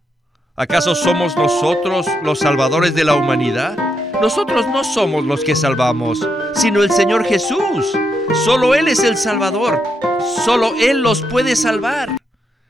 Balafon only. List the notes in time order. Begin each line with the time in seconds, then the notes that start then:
1.02 C4
1.21 D#5
1.38 D5
1.56 A5
1.72 C5
1.91 G5
2.07 A5
2.25 G4
2.41 D#4
2.60 A#4
2.76 D#3
2.95 A4
3.11 D#4
3.29 D#4
3.45 G4
3.63 A4
3.79 C4
3.97 D#5
4.14 D5
4.33 A5
4.49 C5
4.67 G5
4.83 A5
5.01 G4
5.17 D#4
5.36 A#4
5.52 D#3
5.71 A4
5.87 D#4
6.05 D#4
6.21 G4
6.40 A4
6.56 C4
6.75 D#5
6.91 D5
7.09 A5
7.25 C5
7.43 G5
7.59 A5
7.78 G4
7.94 D#4
8.12 A#4
8.28 D#3
8.46 A5
8.62 D#4
8.81 D#4
8.97 G4
9.15 A4
9.32 C4
9.51 D#5
9.66 D5
9.85 A5
10.02 C5
10.20 G5
10.36 A5
10.54 G4
10.70 D#4
10.89 A#4
11.05 D#3
11.23 A4
11.39 D#4
11.57 D#4
11.74 G4
11.92 A4
12.08 C4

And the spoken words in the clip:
¿Acaso somos nosotros los salvadores de la humanidad? Nosotros no somos los que salvamos, sino el Señor Jesús. Solo Él es el Salvador. Solo Él los puede salvar.